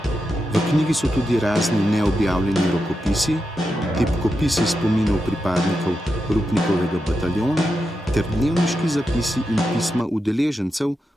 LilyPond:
\new DrumStaff \with { instrumentName = "Drums" } \drummode { \time 4/4 \tempo 4 = 120 <cymc bd>8 bd8 <cymc sn>4 <cymc bd>4 <cymc sn>4 | <cymc bd>8 bd8 <cymc sn>4 <cymc bd>4 sn16 tommh16 toml16 tomfh16 | <cymc bd>8 bd8 <cymc sn>4 <cymc bd>4 <cymc sn>4 | <cymc bd>8 bd8 <cymc sn>4 <cymc bd>4 <cymc sn>4 |
<cymc bd>8 bd8 <cymc sn>4 <cymc bd>4 <cymc sn>4 | }